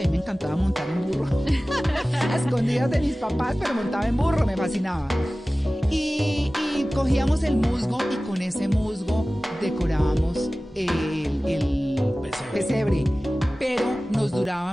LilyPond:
<<
  \new Staff \with { instrumentName = "FM electric piano" } { \time 4/4 \key cis \dorian \tempo 4 = 83 <gis cis' dis' fis' cis''>8 <gis cis' dis' fis' b'>8. <gis cis' dis' fis' cis''>8 <gis cis' dis' fis' b'>16 r16 <gis cis' dis' fis' cis''>16 r8 <gis cis' dis' fis' b'>16 r8 <gis b dis' fis' b'>16~ | <gis b dis' fis' b'>8 <gis b dis' fis' ais'>8. <gis b dis' fis' b'>8 <gis b dis' fis' ais'>16 r16 <gis b dis' fis' b'>16 r8 <gis b dis' fis' ais'>16 r8 <gis cis' dis' fis' cis''>16~ | <gis cis' dis' fis' cis''>8 <gis cis' dis' fis' b'>8. <gis cis' dis' fis' cis''>8 <gis cis' dis' fis' b'>16 r16 <gis cis' dis' fis' cis''>16 r8 <gis cis' dis' fis' b'>16 r8 <gis b dis' fis' b'>16~ | <gis b dis' fis' b'>8 <gis b dis' fis' ais'>8. <gis b dis' fis' b'>8 <gis b dis' fis' ais'>16 r16 <gis b dis' fis' b'>16 r8 <gis b dis' fis' ais'>16 r8 <gis cis' dis' fis' cis''>16~ |
<gis cis' dis' fis' cis''>8 <gis cis' dis' fis' b'>8. <gis cis' dis' fis' cis''>8 <gis cis' dis' fis' b'>16 r16 <gis cis' dis' fis' cis''>16 r8 <gis cis' dis' fis' b'>16 r8 <gis b dis' fis' b'>16 | }
  \new Staff \with { instrumentName = "Analog synth bass" } { \clef bass \time 4/4 \key cis \dorian cis,16 r16 gis,16 cis,16 r8 cis,4 fis,16 b,8. cis16 b,16 | gis,,16 r16 dis,16 gis,,16 r8 gis,,8 r8. dis,16 dis,16 r16 cis,16 r16 | cis,16 r16 gis,16 cis,16 r8 cis,4 fis,16 b,16 r4 | gis,,16 r16 dis,16 gis,,16 r8 gis,,8 r8. dis,16 dis,16 r16 cis,16 r16 |
cis,16 r16 gis,16 cis,16 r8 cis,4 cis16 r8. cis16 b,16 | }
  \new DrumStaff \with { instrumentName = "Drums" } \drummode { \time 4/4 <hh bd>8 hh8 <hc hh>8 hh16 bd16 <hh bd>16 hh16 <hc hh bd>8 <hc hh>8 hh8 | <hh bd>8 hh8 <hc hh>8 hh16 bd16 <hh bd>16 hh16 hh8 <hc hh>8 hh8 | <hh bd>8 hh8 <hc hh>8 hh16 bd16 <hh bd>16 hh16 <hc hh bd>8 <hc hh>8 hh8 | <hh bd>8 hh8 <hc hh>8 hh16 bd16 <hh bd>16 hh16 hh8 <hc hh>8 hh8 |
<hh bd>8 hh8 <hc hh>8 hh16 bd16 <hh bd>16 hh16 <hc hh bd>8 <hc hh>8 hh8 | }
>>